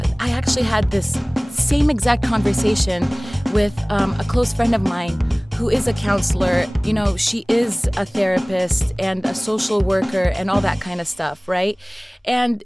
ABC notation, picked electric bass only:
X:1
M:4/4
L:1/16
Q:"Swing 16ths" 1/4=137
K:G#m
V:1 name="Picked electric bass" clef=bass
z2 E,,,2 z E,,,2 z E,,,2 z E,,, z2 B,,,2 | z2 B,,,2 z B,,,3 F,,, z2 F,,, z2 F,,, z | z2 G,,,2 z G,,,2 z G,,,2 z G,,, z2 D,,2 | z2 G,,,2 z G,,,2 z G,,,2 z G,,, z2 D,, z |
z16 | z16 | G,,,2 z12 z2 |]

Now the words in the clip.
I actually had this same exact conversation with um, a close friend of mine who is a counselor. You know, she is a therapist and a social worker and all that kind of stuff, right? And